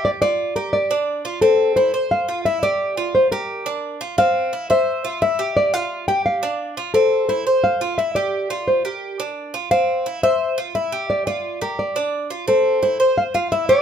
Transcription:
Already playing: cuban tres G4
0.05 nylon-string guitar D5
0.22 cuban tres F4, nylon-string guitar D5
0.56 cuban tres G4, nylon-string guitar A#4
0.73 nylon-string guitar D5
0.91 cuban tres D4
1.25 cuban tres F4
1.41 cuban tres C4, nylon-string guitar A4
1.76 cuban tres E4, nylon-string guitar C5
1.94 cuban tres C5
2.11 nylon-string guitar F5
2.28 cuban tres F4
2.45 cuban tres E4, nylon-string guitar E5
2.63 cuban tres G4, nylon-string guitar D5
2.97 cuban tres F4
3.15 nylon-string guitar C5
3.32 cuban tres G4, nylon-string guitar A#4
3.66 cuban tres D4
4.01 cuban tres F4
4.18 cuban tres C4, nylon-string guitar F5
4.53 cuban tres E4
4.70 cuban tres C5, nylon-string guitar E5
5.05 cuban tres F4
5.22 cuban tres E4, nylon-string guitar E5
5.39 cuban tres G4
5.57 nylon-string guitar D5
5.74 cuban tres F4, nylon-string guitar F5
6.08 cuban tres G4, nylon-string guitar G5
6.26 nylon-string guitar F5
6.43 cuban tres D4
6.77 cuban tres F4
6.94 cuban tres C4, nylon-string guitar A4
7.29 cuban tres E4, nylon-string guitar C5
7.47 cuban tres C5
7.64 nylon-string guitar F5
7.81 cuban tres F4
7.98 cuban tres E4, nylon-string guitar E5
8.15 cuban tres G4, nylon-string guitar D5
8.50 cuban tres F4
8.68 nylon-string guitar C5
8.85 cuban tres G4, nylon-string guitar A#4
9.20 cuban tres D4
9.54 cuban tres F4
9.71 cuban tres C4, nylon-string guitar F5
10.06 cuban tres E4
10.23 cuban tres C5, nylon-string guitar E5
10.58 cuban tres F4
10.75 cuban tres E4, nylon-string guitar E5
10.92 cuban tres G4
11.10 nylon-string guitar D5
11.27 cuban tres F4, nylon-string guitar D5
11.61 cuban tres G4, nylon-string guitar A#4
11.79 nylon-string guitar D5
11.96 cuban tres D4
12.30 cuban tres F4
12.48 cuban tres C4, nylon-string guitar A4
12.82 cuban tres E4, nylon-string guitar C5
13.00 cuban tres C5
13.18 nylon-string guitar F5
13.34 cuban tres F4, nylon-string guitar F5
13.52 cuban tres E4, nylon-string guitar E5
13.69 cuban tres G4, nylon-string guitar D5

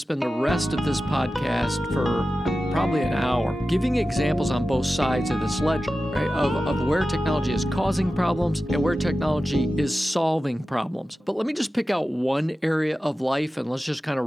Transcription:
0.22 clean electric guitar D#4
0.47 fretless electric bass G#1, fm electric piano F#3 B3 D#4 G#4, clean electric guitar F#4
0.77 fretless electric bass G#1, clean electric guitar G#4
1.05 fretless electric bass G#1
1.34 fretless electric bass A#1, clean electric guitar B4
1.62 fretless electric bass G#1, clean electric guitar A#4
1.89 fretless electric bass G#1, fm electric piano F#3 B3 D#4 G#4
2.06 clean electric guitar G#4
2.18 fretless electric bass F#1
2.45 fretless electric bass G#1, fm electric piano F#3 C#4 F4 A#4, clean electric guitar F#4
2.76 clean electric guitar F4
3.03 fretless electric bass G#1
3.32 fretless electric bass G#1
3.60 fretless electric bass A#1
3.88 fretless electric bass G#1
4.15 fretless electric bass G#1, fm electric piano F#3 C#4 F4 C#5
4.44 fretless electric bass G#1
4.73 fretless electric bass F#1
5.00 fretless electric bass G#1, fm electric piano F#3 B3 D#4 G#4, clean electric guitar F#4
5.30 fretless electric bass G#1, clean electric guitar G#4
5.58 fretless electric bass G#1
5.86 fretless electric bass A#1, clean electric guitar C#5
6.15 fretless electric bass G#1, clean electric guitar B4
6.42 fretless electric bass G#1, fm electric piano F#3 B3 D#4 G#4, clean electric guitar A#4
6.71 fretless electric bass F#1
7.00 fretless electric bass F#1, clean electric guitar G#4
7.27 fretless electric bass G#1, fm electric piano F#3 B3 C#4 G#4
7.56 fretless electric bass G#1
7.85 fretless electric bass G#1
8.13 fretless electric bass A#1
8.41 fretless electric bass G#1
8.69 fretless electric bass G#1, fm electric piano F#3 B3 C#4 G#4
8.98 fretless electric bass F#1
9.27 fretless electric bass F#1
9.54 fretless electric bass G#1, fm electric piano F#3 B3 D#4 G#4

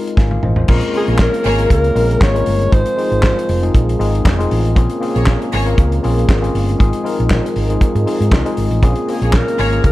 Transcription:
Already playing: tine electric piano G#3 C4 D#4 F4 A#4
0.07 closed hi-hat
0.17 fingered electric bass G#1, tine electric piano F5 G#5, kick, snare
0.31 tine electric piano F5, high tom
0.43 fingered electric bass A1, tine electric piano C5 D#5, mid tom
0.56 tine electric piano G#4 C5, floor tom
0.68 fingered electric bass A#1, french horn section C#3 G#3 A#3, tine electric piano G#3 C4 C#4 F4 A#4, kick, crash
0.81 closed hi-hat
0.94 tine electric piano G#3 C4 C#4 F4 A#4, alto saxophone G#4, open hi-hat
1.08 fingered electric bass A#1, string section A#3 G#4 C#5, closed hi-hat
1.18 alto saxophone A#4, kick, snare, clap
1.34 closed hi-hat
1.44 fingered electric bass G#1, string section A#3 G#4 C#5, open hi-hat
1.58 tine electric piano G#3 C4 C#4 F4 A#4, closed hi-hat
1.70 fingered electric bass C#2, alto saxophone A#4, kick, closed hi-hat
1.84 closed hi-hat
1.95 fingered electric bass A#1, tine electric piano G#3 C4 C#4 F4 A#4, open hi-hat
2.11 closed hi-hat
2.21 fingered electric bass G#1, alto saxophone C#5, kick, snare, clap
2.34 tine electric piano G#3 A#3 C#4 F4 A#4, closed hi-hat
2.46 fingered electric bass G1, open hi-hat
2.61 closed hi-hat
2.72 fingered electric bass G#1, french horn section D#3 F3, tine electric piano G#3 C4 D#4 F4 G#4, alto saxophone C5, kick, closed hi-hat
2.86 closed hi-hat
2.97 tine electric piano G#3 C4 D#4 F4 G#4, open hi-hat
3.12 fingered electric bass G#1, closed hi-hat
3.23 kick, snare, clap
3.39 closed hi-hat
3.49 fingered electric bass F1, open hi-hat
3.62 tine electric piano G#3 C4 D#4 F4 G#4, closed hi-hat
3.75 fingered electric bass A#1, kick, closed hi-hat
3.89 closed hi-hat
3.99 fingered electric bass G#1, tine electric piano G#3 C4 D#4 F4 G#4, open hi-hat
4.15 closed hi-hat
4.25 fingered electric bass F1, kick, snare, clap
4.38 tine electric piano G#3 C4 D#4 F4 G#4, closed hi-hat
4.51 fingered electric bass A1, open hi-hat
4.65 closed hi-hat
4.75 fingered electric bass A#1, french horn section C#3 A#3, tine electric piano A#3 C4 C#4 F4 G#4, kick, closed hi-hat
4.90 closed hi-hat
5.00 tine electric piano A#3 C4 C#4 F4 G#4, open hi-hat
5.15 fingered electric bass A#1, string section A#3 G#4 C#5, closed hi-hat
5.26 kick, snare, clap
5.42 closed hi-hat
5.52 fingered electric bass G#1, string section A#3 G#4 C#5, open hi-hat
5.65 tine electric piano A#3 C4 C#4 F4 A#4, closed hi-hat
5.78 fingered electric bass C#2, kick, closed hi-hat
5.92 closed hi-hat
6.03 fingered electric bass A#1, tine electric piano A#3 C4 C#4 F4 G#4, open hi-hat
6.19 closed hi-hat
6.29 fingered electric bass G#1, kick, snare, clap
6.41 tine electric piano A#3 C4 C#4 F4 G#4, closed hi-hat
6.55 fingered electric bass G1, open hi-hat
6.69 closed hi-hat
6.78 fingered electric bass G#1, french horn section D#3 F3, tine electric piano G#3 C4 D#4 F4 G#4, kick, closed hi-hat
6.93 closed hi-hat
7.03 tine electric piano G#3 C4 D#4 F4 A#4, open hi-hat
7.20 fingered electric bass A#1, closed hi-hat
7.30 kick, snare, clap
7.46 closed hi-hat
7.56 fingered electric bass G#1, open hi-hat
7.69 tine electric piano G#3 C4 D#4 F4 G#4, closed hi-hat
7.81 kick, closed hi-hat
7.95 fingered electric bass G#2, closed hi-hat
8.06 tine electric piano G#3 C4 D#4 F4 G#4, open hi-hat
8.20 fingered electric bass G#2, closed hi-hat
8.31 fingered electric bass C2, kick, snare, clap
8.45 tine electric piano G#3 C4 D#4 F4 G#4, closed hi-hat
8.57 fingered electric bass G#1, open hi-hat
8.71 fingered electric bass A1, closed hi-hat
8.83 fingered electric bass A#1, french horn section C#3 A#3, tine electric piano A#3 C4 C#4 F4 G#4, kick, closed hi-hat
8.95 closed hi-hat
9.08 tine electric piano A#3 C4 C#4 F4 G#4, alto saxophone G#4, open hi-hat
9.22 fingered electric bass A#1, string section A#3 G#4 C#5, closed hi-hat
9.33 alto saxophone A#4, kick, snare, clap
9.48 closed hi-hat
9.58 fingered electric bass G#1, string section A#3 G#4 C#5, open hi-hat
9.71 tine electric piano A#3 C4 C#4 F4 G#4, closed hi-hat
9.84 fingered electric bass C#2, alto saxophone A#4, kick, closed hi-hat

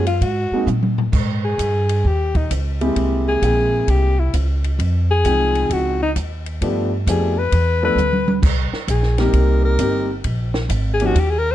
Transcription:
Already playing: upright bass F#2
0.07 alto saxophone F4, ride
0.21 upright bass G#2, alto saxophone F#4, kick, ride
0.51 grand piano G#3 A#3 C4 D#4 F#4, muted upright bass stroke
0.67 upright bass A#2, hi-hat pedal, high tom
0.83 high tom
0.98 floor tom
1.12 upright bass G#2, kick, crash
1.45 alto saxophone G#4
1.58 upright bass G2, kick, hi-hat pedal, ride
1.89 ride
2.05 upright bass D#2, alto saxophone G4, kick
2.35 alto saxophone D#4, kick, ride
2.50 upright bass C#2, kick, hi-hat pedal, ride
2.81 grand piano G#3 A#3 C4 E4 G4, ride
2.96 upright bass C2, kick, ride
3.29 alto saxophone G#4
3.42 upright bass A#1, grand piano G#3 A#3 C4 E4 G5, kick, hi-hat pedal, ride
3.88 upright bass C2, alto saxophone G4, kick, ride
4.20 alto saxophone E4
4.33 upright bass C#2, kick, hi-hat pedal, ride
4.64 ride
4.79 upright bass F2, kick, ride
5.11 alto saxophone G#4
5.24 upright bass C2, grand piano F3 G#3 C4 D#4 G5, kick, hi-hat pedal, ride
5.55 ride
5.70 upright bass C#2, alto saxophone F#4, kick, ride
6.03 alto saxophone D#4
6.16 upright bass D#2, kick, hi-hat pedal, ride
6.46 ride
6.62 upright bass G2, grand piano F3 A3 B3 D4 G4, kick, ride
7.07 upright bass F2, grand piano F3 A3 B3 D4 G4, alto saxophone G#4, kick, hi-hat pedal, ride
7.39 alto saxophone B4
7.52 upright bass E2, kick, ride
7.82 grand piano F3 A3 B3 D4 A4, alto saxophone B4
7.95 upright bass D2, hi-hat pedal, high tom
8.13 high tom
8.28 high tom
8.42 upright bass C2, kick, crash
8.72 muted upright bass stroke, snare
8.88 upright bass A#1, alto saxophone G#4, kick, hi-hat pedal, ride
9.03 snare
9.18 grand piano G3 A#3 C4 D#4 G4, alto saxophone A#4, snare, ride
9.33 upright bass C2, kick, ride
9.65 alto saxophone A#4
9.79 upright bass G1, grand piano G3 A#3 C4 D#4 G4, kick, hi-hat pedal, ride
10.24 upright bass A#1, kick, ride
10.54 snare
10.69 upright bass G#1, kick, hi-hat pedal, ride
10.94 alto saxophone G#4
11.00 grand piano F3 A#3 C#4 D#4 G4, ride
11.06 alto saxophone F#4
11.15 upright bass D#2, kick, ride
11.20 alto saxophone G4
11.30 alto saxophone G#4
11.39 alto saxophone A#4
11.52 alto saxophone C5

